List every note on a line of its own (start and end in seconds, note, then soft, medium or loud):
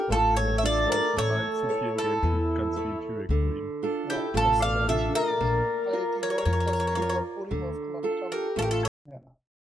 0.00 0.11 A#4 medium
0.10 0.85 A1 medium
0.10 0.63 A3 medium
0.10 0.36 F4 medium
0.10 0.36 A4 medium
0.37 0.56 A4 medium
0.37 0.56 C#5 loud
0.57 0.63 C#5 medium
0.57 0.65 E5 medium
0.63 1.06 D4 medium
0.63 1.06 F4 soft
0.63 0.88 A4 medium
0.63 1.07 A4 medium
0.63 0.90 D5 loud
0.89 1.15 A#4 loud
0.89 1.18 D5 loud
1.16 1.36 A1 loud
1.16 1.69 A3 medium
1.16 1.92 A4 medium
1.16 1.94 C#5 loud
1.69 2.12 E4 soft
1.69 2.12 A4 soft
1.69 2.13 C#5 medium
1.95 2.98 E4 medium
1.95 3.00 A4 medium
2.23 2.97 E2 medium
2.23 2.75 E3 medium
2.76 3.19 E4 medium
2.76 3.19 A4 soft
2.76 3.19 C#5 medium
3.29 3.48 D2 medium
3.29 3.81 D3 medium
3.83 4.25 D4 soft
3.83 4.25 F4 soft
3.83 4.25 A4 medium
4.09 4.34 E4 medium
4.09 4.34 G4 medium
4.34 5.09 A1 loud
4.34 4.86 A3 medium
4.34 4.60 F4 medium
4.34 4.61 A4 medium
4.59 4.85 D5 medium
4.59 4.87 F5 loud
4.87 5.30 D4 medium
4.87 5.31 F4 medium
4.87 5.12 A4 medium
4.87 5.31 A4 medium
4.87 5.15 E5 loud
5.15 6.17 A#4 loud
5.15 6.22 D5 loud
5.40 5.59 A#1 loud
5.40 5.92 A#3 medium
5.93 6.36 F4 medium
5.93 6.36 A#4 soft
5.93 6.36 D5 medium
6.21 7.22 A#4 medium
6.21 6.28 C#5 medium
6.30 6.36 C#5 medium
6.38 6.43 C#5 medium
6.45 7.20 F2 loud
6.45 6.97 F3 medium
6.45 6.51 C#5 soft
6.53 6.58 C#5 medium
6.60 6.65 C#5 soft
6.68 6.72 C#5 medium
6.73 6.79 C#5 soft
6.80 6.86 C#5 medium
6.87 6.93 C#5 soft
6.95 7.40 F4 medium
6.95 7.41 A#4 soft
6.95 7.01 C#5 medium
6.95 7.41 D5 medium
7.02 7.08 C#5 soft
7.09 7.15 C#5 medium
7.51 7.70 D2 medium
7.51 8.02 D3 medium
8.03 8.46 D4 medium
8.03 8.46 F4 soft
8.03 8.46 A4 medium
8.32 8.57 G4 medium
8.32 8.56 A#4 medium
8.56 8.88 A1 medium
8.56 8.88 A3 medium
8.56 8.64 F4 medium
8.56 8.62 A4 medium
8.62 8.69 G4 medium
8.62 8.70 A#4 medium
8.70 8.83 F4 medium
8.70 8.83 A4 medium
8.82 8.88 A4 medium